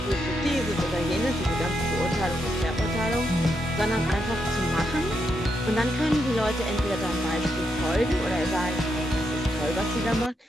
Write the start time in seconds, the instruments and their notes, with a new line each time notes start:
Already playing: distorted electric guitar B3, ambient pad B4, glockenspiel D#6
0.10 fingered electric bass E1, distorted electric guitar E2 B2 E3, cello D#4, ambient pad G#5, glockenspiel G#6, kick, crash
0.45 fingered electric bass E1, distorted electric guitar E2 B2 E3, open hi-hat
0.77 fingered electric bass E1, distorted electric guitar E2 B2 E3, cello D#4, glockenspiel D#6, snare, open hi-hat
1.11 fingered electric bass E1, distorted electric guitar E2 B2 E3, open hi-hat
1.44 fingered electric bass E1, distorted electric guitar E2 B2 E3, cello G#4, glockenspiel E6, kick, open hi-hat
1.77 fingered electric bass E1, distorted electric guitar E2 B2 E3, open hi-hat
1.95 snare
2.11 fingered electric bass E1, distorted electric guitar E2 B2 E3, glockenspiel G#6, snare, open hi-hat
2.42 fingered electric bass E1, distorted electric guitar E2 B2 E3, cello F#4, open hi-hat
2.62 kick
2.76 fingered electric bass E1, distorted electric guitar E2 B2 E3, cello E4, glockenspiel B6, kick, open hi-hat
3.11 fingered electric bass E1, distorted electric guitar E2 B2 E3, glockenspiel G#6, open hi-hat
3.44 fingered electric bass E1, distorted electric guitar E2 B2 E3, cello E4, snare, open hi-hat
3.77 fingered electric bass E1, distorted electric guitar E2 B2 E3, glockenspiel F#6, open hi-hat
4.10 fingered electric bass E1, distorted electric guitar E2 B2 E3, cello G#4, kick, open hi-hat
4.44 fingered electric bass E1, distorted electric guitar E2 B2 E3, glockenspiel E6, open hi-hat
4.77 fingered electric bass E1, distorted electric guitar E2 B2 E3, snare, open hi-hat
5.10 fingered electric bass A#1, distorted electric guitar E2 B2 E3, cello F#4, glockenspiel E6, open hi-hat
5.29 kick
5.43 fingered electric bass B1, distorted electric guitar B2 F#3 B3, cello B3, ambient pad D#5 F#5, glockenspiel F#6, kick, open hi-hat
5.77 fingered electric bass B1, distorted electric guitar B2 F#3 B3, open hi-hat
6.11 fingered electric bass B1, distorted electric guitar B2 F#3 B3, cello B3, glockenspiel C#6, snare, open hi-hat
6.44 fingered electric bass B1, distorted electric guitar B2 F#3 B3, open hi-hat
6.77 fingered electric bass B1, distorted electric guitar B2 F#3 B3, cello D#4, glockenspiel D#6, kick, open hi-hat
7.10 fingered electric bass B1, distorted electric guitar B2 F#3 B3, open hi-hat
7.43 fingered electric bass B1, distorted electric guitar B2 F#3 B3, glockenspiel F#6, snare, open hi-hat
7.77 fingered electric bass B1, distorted electric guitar B2 F#3 B3, open hi-hat
7.95 kick
8.10 fingered electric bass B1, distorted electric guitar B2 F#3 B3, ambient pad C#6, glockenspiel B6, kick, open hi-hat
8.43 fingered electric bass B1, distorted electric guitar B2 F#3 B3, glockenspiel G#6, open hi-hat
8.78 fingered electric bass B1, distorted electric guitar B2 F#3 B3, snare, open hi-hat
9.11 fingered electric bass B1, distorted electric guitar B2 F#3 B3, glockenspiel F#6, kick, open hi-hat
9.45 fingered electric bass B1, distorted electric guitar B2 F#3 B3, kick, open hi-hat
9.77 fingered electric bass B1, distorted electric guitar B2 F#3 B3, glockenspiel D#6, open hi-hat
9.96 snare
10.12 fingered electric bass B1, distorted electric guitar B2 F#3 B3, cello A3, snare, open hi-hat